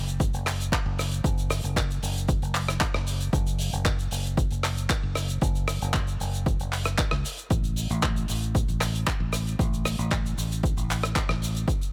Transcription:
Already playing: fingered electric bass F#1
0.08 closed hi-hat, shaker
0.20 kick, closed hi-hat, shaker
0.34 fingered electric bass F#1, closed hi-hat, shaker
0.46 cross-stick, clap, open hi-hat, shaker
0.60 closed hi-hat, shaker
0.72 kick, clap, closed hi-hat, shaker
0.86 fingered electric bass F#1
0.99 cross-stick, open hi-hat, shaker
1.12 closed hi-hat, shaker
1.24 fingered electric bass F#1, kick, closed hi-hat, shaker
1.38 closed hi-hat, shaker
1.50 cross-stick, open hi-hat, shaker
1.64 fingered electric bass F#1, closed hi-hat, shaker
1.76 kick, clap, closed hi-hat, shaker
1.91 closed hi-hat, shaker
2.03 fingered electric bass F#1, open hi-hat, shaker
2.16 closed hi-hat, shaker
2.28 kick, closed hi-hat, shaker
2.42 fingered electric bass F#1, closed hi-hat, shaker
2.55 clap, open hi-hat, shaker
2.68 cross-stick, closed hi-hat, shaker
2.81 kick, clap, closed hi-hat, shaker
2.94 fingered electric bass F#1, cross-stick
3.07 open hi-hat, shaker
3.20 closed hi-hat, shaker
3.33 fingered electric bass F#1, kick, closed hi-hat, shaker
3.47 closed hi-hat, shaker
3.59 open hi-hat, shaker
3.73 fingered electric bass F#1, closed hi-hat, shaker
3.85 kick, clap, closed hi-hat, shaker
3.99 closed hi-hat, shaker
4.11 fingered electric bass F#1, open hi-hat, shaker
4.24 closed hi-hat, shaker
4.37 kick, closed hi-hat, shaker
4.51 fingered electric bass F#1, closed hi-hat, shaker
4.63 cross-stick, clap, open hi-hat, shaker
4.77 closed hi-hat, shaker
4.90 kick, clap, closed hi-hat, shaker
5.03 fingered electric bass F#1
5.15 cross-stick, open hi-hat, shaker
5.28 closed hi-hat, shaker
5.41 fingered electric bass F#1, kick, closed hi-hat, shaker
5.55 closed hi-hat, shaker
5.68 cross-stick, open hi-hat, shaker
5.82 fingered electric bass F#1, closed hi-hat, shaker
5.94 kick, clap, closed hi-hat, shaker
6.07 closed hi-hat, shaker
6.20 fingered electric bass F#1, open hi-hat, shaker
6.34 closed hi-hat, shaker
6.46 kick, closed hi-hat, shaker
6.60 fingered electric bass F#1, closed hi-hat, shaker
6.73 clap, open hi-hat, shaker
6.85 cross-stick, closed hi-hat, shaker
6.98 kick, clap, closed hi-hat, shaker
7.11 fingered electric bass C#2, cross-stick
7.25 open hi-hat, shaker
7.37 closed hi-hat, shaker
7.50 fingered electric bass A1, kick, closed hi-hat, shaker
7.64 closed hi-hat, shaker
7.76 open hi-hat, shaker
7.90 fingered electric bass A1, closed hi-hat, shaker
8.03 kick, clap, closed hi-hat, shaker
8.16 closed hi-hat, shaker
8.28 fingered electric bass A1, open hi-hat, shaker
8.42 closed hi-hat, shaker
8.55 kick, closed hi-hat, shaker
8.68 fingered electric bass A1, closed hi-hat, shaker
8.81 cross-stick, clap, open hi-hat, shaker
8.95 closed hi-hat, shaker
9.06 kick, clap, closed hi-hat, shaker
9.20 fingered electric bass A1
9.33 cross-stick, open hi-hat, shaker
9.47 closed hi-hat, shaker
9.59 fingered electric bass A1, kick, closed hi-hat, shaker
9.74 closed hi-hat, shaker
9.85 cross-stick, open hi-hat, shaker
9.98 fingered electric bass A1, closed hi-hat, shaker
10.11 kick, clap, closed hi-hat, shaker
10.26 closed hi-hat, shaker
10.38 fingered electric bass A1, open hi-hat, shaker
10.52 closed hi-hat, shaker
10.63 kick, closed hi-hat, shaker
10.77 fingered electric bass A1, closed hi-hat, shaker
10.90 clap, open hi-hat, shaker
11.03 cross-stick, closed hi-hat, shaker
11.16 kick, clap, closed hi-hat, shaker
11.29 fingered electric bass A1, cross-stick
11.42 open hi-hat, shaker
11.55 closed hi-hat, shaker
11.68 kick, closed hi-hat, shaker
11.82 closed hi-hat, shaker

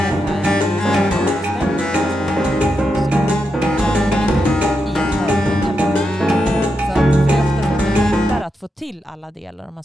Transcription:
Already playing: upright bass G2, baritone saxophone G3
0.10 baritone saxophone A#2, grand piano D#3 G3 A#3 D4, high conga, low conga, maracas
0.27 upright bass G2, baritone saxophone D3, cowbell, high conga, low timbale, low agogo, maracas
0.43 grand piano D#3 G3 A#3 D4, baritone saxophone G3, high conga, low agogo, claves, maracas
0.61 baritone saxophone F3, cowbell, high conga, maracas
0.77 baritone saxophone G#3, high conga, maracas
0.85 grand piano F3 G3 A#3 C#4
0.94 baritone saxophone G3, cowbell, high conga, low timbale, low agogo, claves, maracas
1.11 upright bass F#2, baritone saxophone F3, high conga, maracas
1.19 grand piano F3 G3 A#3 C#4
1.27 baritone saxophone E3, cowbell, high conga, low agogo, maracas
1.44 baritone saxophone G#2, cowbell, high conga, low agogo, claves, maracas
1.60 upright bass F2, baritone saxophone C#3, grand piano E3 G#3 A#3 C#4, cowbell, high conga, low timbale, low agogo, maracas
1.78 baritone saxophone E3, maracas
1.94 grand piano D#3 G3 G#3 C4, baritone saxophone D#3, cowbell, high conga, low agogo, claves, maracas
2.11 high conga, maracas
2.28 cowbell, high conga, low timbale, low agogo, maracas
2.36 grand piano D#3 G3 G#3 C4
2.44 upright bass C2, cowbell, high conga, maracas
2.61 cowbell, high conga, low conga, low agogo, claves, maracas
2.78 grand piano D#3 G3 G#3 C4, high conga, maracas
2.95 upright bass C#2, cowbell, high conga, low timbale, low agogo, maracas
3.12 grand piano D#3 G3 G#3 A#3, high conga, low agogo, claves, maracas
3.28 baritone saxophone G#3, cowbell, high conga, maracas
3.45 baritone saxophone B2, high conga, maracas
3.53 grand piano D#3 F3 A#3 B3
3.62 baritone saxophone D#3, cowbell, high conga, low timbale, low agogo, claves, maracas
3.78 upright bass G#1, baritone saxophone G#3, high conga, maracas
3.87 grand piano D#3 F3 A#3 B3
3.95 baritone saxophone G3, cowbell, high conga, low agogo, maracas
4.12 baritone saxophone G#3, cowbell, high bongo, high conga, low agogo, claves, maracas
4.23 high conga
4.28 upright bass C2, grand piano D#3 F3 A#3 B3, baritone saxophone F3, cowbell, high bongo, low timbale, low agogo, maracas
4.35 low conga
4.45 baritone saxophone D#3, low bongo, low conga, maracas
4.61 grand piano D#3 G3 A#3 D4, cowbell, high conga, low agogo, claves, maracas
4.78 high conga, maracas
4.95 baritone saxophone D#3, cowbell, high conga, low timbale, low agogo, maracas
5.04 grand piano D#3 G3 A#3 D4
5.11 upright bass G2, cowbell, high conga, maracas
5.28 baritone saxophone G3, cowbell, high conga, low conga, low agogo, claves, maracas
5.45 grand piano D#3 G3 A#3 D4, high conga, low conga, maracas
5.62 upright bass F#2, cowbell, high conga, low timbale, low agogo, maracas
5.78 grand piano D#3 G3 A#3 D4, high conga, low agogo, claves, maracas
5.95 baritone saxophone F#3, cowbell, high conga, maracas
6.13 high conga, maracas
6.20 grand piano E3 G#3 A3 C#4
6.28 baritone saxophone A3, cowbell, high conga, low timbale, low agogo, claves, maracas
6.46 upright bass B1, high conga, maracas
6.54 grand piano E3 G#3 A3 C#4
6.62 cowbell, high conga, low agogo, maracas
6.79 cowbell, high conga, low agogo, claves, maracas
6.95 upright bass C#2, grand piano D#3 F#3 A3 C#4, cowbell, high conga, low timbale, low agogo, maracas
7.13 high conga, maracas
7.28 grand piano F3 G#3 A#3 D#4, baritone saxophone F3, cowbell, high conga, low agogo, claves, maracas
7.46 high conga, maracas
7.63 cowbell, high conga, low timbale, low agogo, maracas
7.70 grand piano F3 G#3 A#3 D#4
7.79 upright bass G#1, baritone saxophone G3, cowbell, high conga, maracas
7.95 baritone saxophone G#3, cowbell, high conga, low conga, low agogo, claves, maracas
8.12 grand piano F3 G#3 A#3 D#4, baritone saxophone F3, high conga, maracas
8.29 upright bass D2, cowbell, high conga, low timbale, low agogo, maracas

